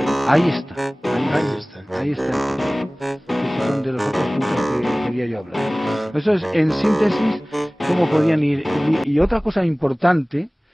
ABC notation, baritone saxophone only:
X:1
M:4/4
L:1/16
Q:1/4=106
K:C#dor
V:1 name="Baritone saxophone" clef=bass
C,,2 C,, z C, C, z B,, G,, G,,2 z F,, F,, z ^B,,, | C,,2 C,, z C, C, z B,, =A,, A,,2 z G,, F,, z G,, | =D,,2 D,, z =D, z2 C, =A,, A,,2 z F,, F,, z C,, | =D,,2 D,, z =D, D, z C, =A,, A,,2 z F,, F,, z ^B,,, |]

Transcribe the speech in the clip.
Ahí está. Ahí, está, ahí está el tema. Que esos son de los otros puntos que quería yo hablar. Eso es, en síntesis, cómo podían ir. Y, otra cosa importante